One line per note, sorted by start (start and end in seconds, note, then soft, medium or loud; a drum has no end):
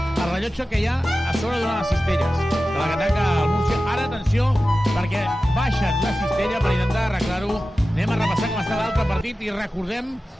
0.00 0.62 C#2 medium
0.00 0.42 E4 loud
0.16 snare loud
0.16 closed hi-hat medium
0.16 tambourine loud
0.45 closed hi-hat medium
0.74 1.79 E1 loud
0.74 kick loud
0.74 closed hi-hat medium
1.04 1.22 E3 medium
1.04 1.22 B3 medium
1.04 1.22 D4 medium
1.04 1.22 G#4 medium
1.04 1.34 G5 loud
1.04 closed hi-hat medium
1.33 snare loud
1.33 closed hi-hat medium
1.33 tambourine medium
1.51 1.65 G5 medium
1.62 1.81 E3 medium
1.62 1.81 B3 medium
1.62 1.80 D4 medium
1.62 1.80 G#4 medium
1.62 1.77 E5 medium
1.62 closed hi-hat medium
1.79 1.95 D5 medium
1.92 2.97 E1 loud
1.92 2.11 G5 medium
1.92 kick medium
1.92 closed hi-hat medium
2.09 2.24 D5 medium
2.21 2.40 E3 medium
2.21 2.39 B3 medium
2.21 2.39 D4 medium
2.21 2.39 G#4 medium
2.21 2.36 B4 medium
2.21 closed hi-hat medium
2.37 2.54 G4 medium
2.51 2.70 D5 medium
2.51 snare loud
2.51 closed hi-hat medium
2.51 tambourine loud
2.68 2.83 G4 medium
2.79 2.98 E3 medium
2.79 2.98 B3 medium
2.79 2.98 D4 medium
2.79 2.95 E4 medium
2.79 2.97 G#4 medium
2.79 closed hi-hat medium
2.96 3.12 D4 medium
3.09 4.14 E1 loud
3.09 4.24 G#4 loud
3.09 kick loud
3.09 closed hi-hat medium
3.38 3.57 E3 medium
3.38 3.56 B3 medium
3.38 3.56 D4 medium
3.38 3.56 G#4 medium
3.38 closed hi-hat medium
3.68 kick medium
3.68 snare loud
3.68 closed hi-hat medium
3.68 tambourine loud
3.97 4.15 E3 medium
3.97 4.15 B3 medium
3.97 4.15 D4 medium
3.97 4.15 G#4 medium
3.97 closed hi-hat medium
4.26 5.31 G#1 loud
4.26 kick medium
4.26 closed hi-hat medium
4.55 4.74 E3 medium
4.55 4.74 B3 medium
4.55 4.74 D4 medium
4.55 4.73 G#4 medium
4.55 kick medium
4.55 closed hi-hat medium
4.67 5.04 B5 loud
4.85 snare loud
4.85 closed hi-hat medium
4.85 tambourine loud
5.14 5.33 E3 soft
5.14 5.32 B3 medium
5.14 5.32 D4 medium
5.14 5.32 G#4 medium
5.14 closed hi-hat medium
5.26 5.33 F#5 medium
5.26 5.34 G#5 medium
5.26 5.46 B5 medium
5.43 6.49 B1 medium
5.43 5.63 A5 medium
5.43 kick loud
5.43 closed hi-hat medium
5.65 5.86 G5 medium
5.72 5.91 F#3 medium
5.72 5.91 A3 medium
5.72 5.91 D#4 medium
5.72 5.91 F#4 medium
5.72 closed hi-hat medium
5.85 6.03 A5 loud
6.02 6.26 G5 loud
6.02 snare medium
6.02 closed hi-hat medium
6.02 tambourine loud
6.25 6.42 D5 medium
6.31 6.50 F#3 soft
6.31 6.50 A3 medium
6.31 6.49 D#4 medium
6.31 6.49 F#4 medium
6.31 closed hi-hat medium
6.44 6.62 B4 medium
6.61 7.66 B1 medium
6.61 6.71 F#4 medium
6.61 6.70 G#4 medium
6.61 6.90 B4 loud
6.61 kick medium
6.61 closed hi-hat medium
6.89 7.08 F#3 soft
6.89 7.08 A3 medium
6.89 7.08 D#4 medium
6.89 7.08 F#4 medium
6.89 closed hi-hat medium
7.20 snare medium
7.20 closed hi-hat medium
7.20 tambourine loud
7.49 7.67 F#3 medium
7.49 7.67 A3 medium
7.49 7.67 D#4 medium
7.49 7.67 F#4 medium
7.49 closed hi-hat medium
7.78 8.83 A1 loud
7.78 kick loud
7.78 closed hi-hat medium
8.07 8.26 E3 medium
8.07 8.26 A3 medium
8.07 8.26 C#4 medium
8.07 8.26 G4 medium
8.07 closed hi-hat medium
8.20 8.40 B5 loud
8.37 8.57 A5 loud
8.37 snare loud
8.37 closed hi-hat medium
8.37 tambourine medium
8.59 8.80 G5 medium
8.66 8.85 E3 medium
8.66 8.85 A3 medium
8.66 8.84 C#4 medium
8.66 8.84 G4 medium
8.66 closed hi-hat medium
8.78 9.00 E5 medium
8.95 9.21 C#2 medium
8.95 9.18 B4 medium
8.95 kick medium
8.95 closed hi-hat medium
9.17 9.21 A4 medium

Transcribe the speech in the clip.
El rellotge que hi ha a sobre d'una de les cistelles, de la que ataca el Múrcia. Ara, atenció, perquè baixen la cistella per intentar arreglar-ho. Anem a repassar com està l'altre partit i recordem